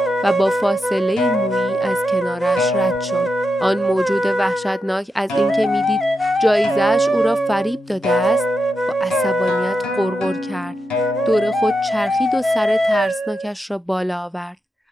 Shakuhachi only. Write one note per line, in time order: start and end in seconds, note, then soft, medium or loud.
0.06 0.25 B4 medium
0.26 0.44 C#5 medium
0.44 0.65 B4 medium
0.63 0.81 C#5 medium
0.81 1.00 B4 medium
0.98 1.16 C#5 medium
1.17 1.36 B4 medium
1.34 1.50 C#5 medium
1.50 1.70 B4 medium
1.69 1.88 C#5 medium
1.86 2.06 B4 medium
2.05 2.23 C#5 medium
2.21 2.38 B4 medium
2.38 2.57 C#5 medium
2.55 2.71 B4 medium
2.72 2.92 C#5 medium
2.91 3.07 B4 medium
3.08 3.28 C#5 medium
3.26 3.45 B4 medium
3.44 3.62 C#5 medium
3.60 3.79 B4 medium
3.78 3.95 C#5 medium
3.95 4.93 B4 medium
5.33 5.51 C#5 medium
5.49 5.65 E5 medium
5.64 5.85 F#5 medium
5.64 5.68 G5 medium
5.84 6.02 G5 medium
6.01 6.17 E5 medium
6.18 6.37 F#5 medium
6.36 6.52 G5 medium
6.53 6.72 E5 medium
6.71 7.71 C#5 medium
8.06 8.21 B4 medium
8.22 8.41 C#5 medium
8.40 8.58 B4 medium
8.57 8.75 C#5 medium
8.75 8.92 B4 medium
8.91 9.10 C#5 medium
9.10 10.51 B4 medium
10.96 11.11 B4 medium
11.14 11.35 C#5 medium
11.33 11.55 E5 medium
11.53 11.72 G5 medium
11.70 11.90 F#5 medium
11.89 12.08 E5 medium
12.07 12.28 G5 medium
12.26 12.41 F#5 medium
12.42 13.08 E5 medium
13.08 13.41 C#5 medium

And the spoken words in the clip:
و با فاصله مویی از کنارش رد شد. آن موجود وحشتناک از اینکه می‌دید جایزش او را فریب داده است با عصبانیت غرغر کرد. دور خود چرخید و سر ترسناکش را بالا آورد.